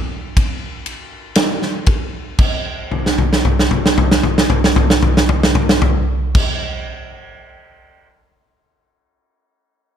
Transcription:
0.37 kick, ride
0.86 ride
1.35 snare, ride
1.62 snare
1.86 kick, ride
2.38 kick, crash
2.91 floor tom
3.06 snare
3.18 floor tom
3.33 snare
3.45 floor tom
3.59 snare
3.71 floor tom
3.86 snare
3.98 floor tom
4.11 snare
4.23 floor tom
4.38 snare
4.50 floor tom
4.64 snare
4.76 floor tom
4.90 snare
5.03 floor tom
5.17 snare
5.29 floor tom
5.43 snare
5.55 floor tom
5.69 snare
5.82 floor tom
6.35 kick, crash

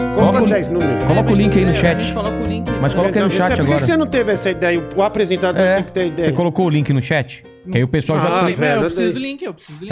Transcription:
Already playing: A#1 B3
0.00 F4
0.18 G1 G3
0.38 D2
0.80 G2 A#3 D#4 G4
1.00 C2 C3
1.42 A#3 D#4 G4
1.82 F2 F3 D#4 A4 C#5
2.03 C#2
2.25 D#4 A4 C#5
2.45 F2
2.66 A#1 A#3 D4 A4 C5
2.87 A#1
3.28 D4 A4 C5
3.49 F2 F3
4.11 A#1 D4 A4 C5
4.32 A#1 A#3
4.53 A#1
4.74 D4 A4 C5
5.15 F2 F3
5.36 D4 A4 C5
5.58 D4 A4 C5
5.77 A#1
5.97 D#2 D#3 C4 F#4 A#4
6.19 D#2
6.61 C4 F#4 A#4
6.80 A#1 A#2
7.43 D#2 C4 F#4 A#4
7.63 D#2 D#3
7.84 D#2 C4 F#4 A#4
8.05 C4 F#4 A#4
8.46 A#1 A#2 C4 F#4 A#4
8.89 C4 F#4 A#4
9.08 D#2

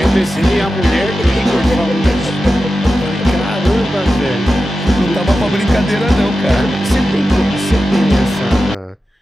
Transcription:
0.00 G1 G2 D4 G4 B4, kick, crash
0.05 D3 G3, snare
0.21 G1 G2 D3 D4 G4 B4
0.41 A#1 A#2 F3 A#3 D4 G4 B4, kick, snare, crash
0.62 G1 G2 D3 D4 G4 B4
0.81 G2 G3 D4 G4 B4, kick, crash
0.85 snare
1.02 G1 G2 D3 G3 D4 G4 B4
1.22 C2 C3 G3 C4 G4 C5, kick, snare
1.42 C4 G4 C5, snare
1.61 G1 G2 D3 D4 G4 B4, kick, crash
1.65 G3, snare
1.82 G1 D3 G3 D4 G4 D5
2.02 G1 G2 D3 G3 D4 G4 D5, kick, snare, crash
2.22 G1 G2 D3 G3 D4 G4 A4
2.42 G1 G2 D3 G3 D4 G4 B4, kick, crash
2.46 snare
2.62 G1 G2 D3 G3 D4 G4 B4
2.82 G1 G2 D3 G3 D4 G4 B4, kick, crash
2.86 snare
3.01 G1 G3 D4 G4 D5
3.06 D3
3.23 G1 G2 D3 D4 G4 D5, kick, snare, crash
3.27 G3
3.44 G1 D3 G3 D4 G4 B4
3.62 G1 G2 D3 D4 G4 B4, kick, crash
3.66 G3, snare
3.82 G1 D3 G3 D4 G4 B4
3.88 G2
4.03 G1 G2 D3 D4 G4 A4, kick, crash
4.08 G3, snare
4.24 G1 D3 G3 D4 G4 A4
4.28 G2
4.44 G1 G2 D3 G3 D4 G4 B4, kick, snare, crash
4.65 G1 D3 G3 D4 G4 B4
4.84 G1 G2 D3 G3 D4 G4 B4, kick, crash
4.89 snare
5.04 G1 G3 D4 G4 A4
5.09 D3
5.24 G1 G2 D3 D4 G4 B4, kick, crash
5.29 G3, snare
5.43 D3 G3 D4 G4 B4
5.48 G1 G2
5.64 G2 D3 D4 G4 A4, kick, crash
5.68 G1 G3, snare
5.85 G1 G2 D3 G3 D4 G4 B4
6.05 G1 G2 D3 G3 D4 G4 B4, kick, crash
6.10 snare
6.26 G1 G3 D4 G4 A4
6.30 D3
6.46 G1 G2 D3 D4 G4 B4, kick, snare, crash
6.52 G3
6.68 G1 G3 D4 G4 B4
6.72 D3
6.89 G1 G2 D3 G3 D4 G4 A4, kick, snare, crash
7.08 G1 D3 G3 D4 G4 A4
7.12 G2
7.29 G1 G2 D3 G3 D4 G4 A4, kick, snare, crash
7.49 G1 D3 G3 D4 G4 D5
7.53 G2
7.67 G1 G2 D4 G4 A4, kick
7.72 D3 G3, snare
7.88 G1 G3 D4 G4 B4, snare
7.93 D3
8.09 G1 G2 D3 D4 G4 B4, kick, snare, crash
8.13 G3
8.29 G1 G3 D4 G4 B4
8.34 D3
8.50 G1 G2 D3 G3 D4 G4 B4, kick, snare, crash
8.70 G1 D3 G3

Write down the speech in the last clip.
acontecendo e a mulher do Igor falou isso. Falei, caramba, velho. Não tava Putz, pra brincadeira, não, cara. Cara, mas você tem, você tem essa.